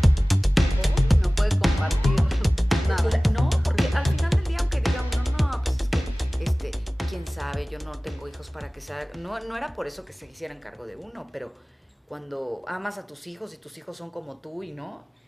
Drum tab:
HH |xxxxxxxxxxxxxxxx|xxxxxxxxxxxxxxxx|xxxxxxxxxxxxxxxx|xxxxxxxxxxxxxxxx|
SD |----o-------o---|-o--o-------o---|----o-------o---|----o-------o---|
T1 |-------o-------o|---------o----o-|----------------|----------------|
BD |o---o---o---o---|o-o-o---o---o---|o---o---o---o---|o---o---o---o---|

HH |xxxxxxxxxxxxxxxx|xxxxxxxxxxxxxxxx|
SD |----o-------o---|-o--o-------o---|
T1 |----------------|----------------|
BD |o---o---o---o---|o-o-o---o---o---|